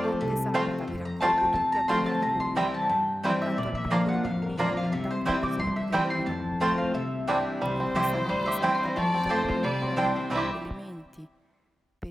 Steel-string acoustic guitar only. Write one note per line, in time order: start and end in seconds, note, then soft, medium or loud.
0.00 0.17 F2 medium
0.00 0.18 F3 medium
0.00 0.19 A3 medium
0.00 0.19 C4 medium
0.00 0.19 F4 medium
0.21 0.85 C3 medium
0.54 0.71 F3 medium
0.54 0.72 A3 medium
0.54 0.72 C4 medium
0.54 0.70 F4 loud
0.71 0.88 C4 medium
0.71 0.87 F4 medium
0.88 1.52 F2 medium
1.21 1.53 F3 medium
1.21 1.54 A3 medium
1.21 1.54 C4 medium
1.21 1.55 F4 medium
1.55 2.20 C3 medium
1.88 2.21 F3 medium
1.88 2.21 A3 medium
1.88 2.21 C4 medium
1.88 2.21 F4 loud
2.23 2.87 C3 medium
2.56 2.88 E3 medium
2.56 2.88 G3 medium
2.56 2.89 C4 medium
2.56 2.89 E4 medium
2.89 3.54 G2 medium
3.23 3.56 E3 medium
3.23 3.56 G3 medium
3.23 3.56 C4 medium
3.23 3.57 E4 loud
3.58 4.22 A#2 medium
3.91 4.23 F3 medium
3.91 4.24 A#3 medium
3.91 4.24 D4 medium
3.91 4.24 F4 medium
4.25 4.89 F2 medium
4.58 4.75 F3 medium
4.58 4.75 A#3 medium
4.58 4.76 D4 medium
4.58 4.75 F4 medium
4.76 4.92 D4 medium
4.76 4.91 F4 medium
4.93 5.57 C3 medium
5.25 5.58 E3 medium
5.25 5.58 G3 medium
5.25 5.58 C4 medium
5.25 5.59 E4 loud
5.59 6.24 G2 medium
5.93 6.25 E3 medium
5.93 6.26 G3 medium
5.93 6.26 C4 medium
5.93 6.26 E4 medium
6.27 6.91 F2 medium
6.60 6.92 F3 medium
6.60 6.93 A3 medium
6.60 6.93 C4 medium
6.60 6.93 F4 loud
6.95 7.59 C3 medium
7.27 7.60 E3 medium
7.27 7.60 G3 medium
7.27 7.60 D4 loud
7.27 7.61 E4 medium
7.62 8.26 C3 medium
7.95 8.12 E3 medium
7.95 8.13 G3 medium
7.95 8.13 C4 medium
7.95 8.12 E4 medium
8.13 8.29 C4 soft
8.13 8.28 E4 medium
8.29 8.93 G2 medium
8.62 8.95 E3 medium
8.62 8.95 G3 medium
8.62 8.95 C4 loud
8.62 8.96 E4 loud
8.96 9.60 F2 medium
9.29 9.62 F3 medium
9.29 9.62 A3 medium
9.29 9.62 C4 medium
9.29 9.62 F4 medium
9.64 10.28 C3 medium
9.96 10.14 E3 medium
9.96 10.14 G3 medium
9.96 10.15 D4 loud
9.96 10.13 E4 medium
10.14 10.30 D4 medium
10.14 10.30 E4 medium
10.30 10.45 C3 medium
10.30 10.45 E3 medium
10.30 10.45 G3 medium
10.30 10.45 D4 medium
10.30 10.46 E4 medium